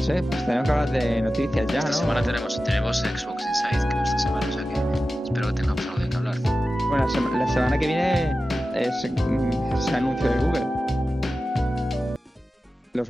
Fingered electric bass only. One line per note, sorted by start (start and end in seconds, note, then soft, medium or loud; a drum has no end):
0.00 0.44 C2 medium
0.66 1.82 B1 medium
2.03 2.31 A1 medium
2.57 muted fingered electric bass stroke soft
2.69 3.16 B1 medium
3.73 4.70 B1 loud
4.76 5.04 C#2 medium
5.30 5.41 B2 medium
5.43 5.64 B1 medium
5.64 5.75 C#2 medium
5.78 muted fingered electric bass stroke soft
5.98 6.09 B1 medium
6.12 6.47 B2 medium
6.45 7.43 A1 medium
7.49 7.77 B1 medium
8.03 muted fingered electric bass stroke soft
8.14 8.61 C2 medium
9.18 10.16 A1 medium
10.21 10.49 B1 medium
10.75 muted fingered electric bass stroke soft
10.89 11.35 C2 medium
11.56 12.16 B1 medium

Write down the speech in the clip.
sé, pues tenemos que hablar de noticias ya, esta ¿no? semana tenemos, tenemos Xbox Inside, creo, esta semana. O sea que espero que tengamos algo de qué hablar. Bueno, la, sema- la semana que viene es mm, ese anuncio de Google. Los